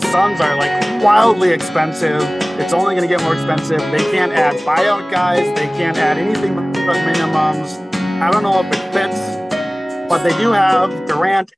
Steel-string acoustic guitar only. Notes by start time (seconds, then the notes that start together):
0.02 F#3 A#3 C#4 F#4
0.60 F#2 C#3 F#3 A#3 C#4 F#4
1.00 F#3 A#3 C#4 F#4
1.59 F#3 A#3 C#4 F#4
2.19 F#3 A#3 C#4 F#4
2.60 F#3 A#3 C#4 F#4
3.18 E3 C#4 E4 G#4
3.78 C#3 E3 C#4 E4 G#4
4.17 C#4 E4 G#4
4.76 E3 C#4 E4 G#4
5.35 C#4 E4 G#4
5.75 C#4 E4 G#4
5.94 F#2 C#3 F#3 A#3 C#4 F#4
6.93 F#2 C#3 F#3 A#3 C#4 F#4
7.33 F#3 A#3 C#4 F#4
7.93 F#3 A#3 C#4 F#4
8.52 F#3 A#3 C#4 F#4
8.92 F#3 A#3 C#4 F#4
9.51 B2 F#3 C#4 D#4 F#4
10.10 C#4 D#4 F#4
10.29 F#3 C#4 D#4 F#4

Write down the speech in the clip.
Suns are like wildly expensive. It's only going to get more expensive. They can't add buyout guys. They can't add anything but minimums. I don't know if it fits, but they do have Durant